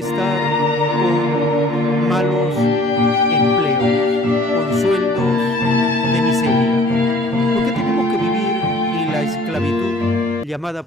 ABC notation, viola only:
X:1
M:3/4
L:1/8
Q:1/4=70
K:Bb
V:1 name="Viola"
B, D B, D B, D | [K:Gdor] D D D D D D | B, B, B, B, B, B, | A, A, A, A, B, B, |]